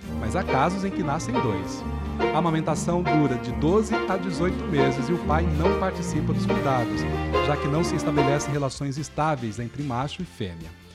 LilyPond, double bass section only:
\new Staff \with { instrumentName = "Double bass section" } { \clef bass \time 4/4 \key ees \major \tempo 4 = 140 ees,4 r4 bes,,4 r4 | d,4 r4 d,4 r4 | d,4 r4 d,4 r4 | ees,4 r4 bes,,4 r4 |
ees,4 r4 d,4 r4 | }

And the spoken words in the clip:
mas há casos em que nascem dois. A amamentação dura de 12 a 18 meses e o pai não participa dos cuidados, já que não se estabelecem relações estáveis entre macho e fêmea.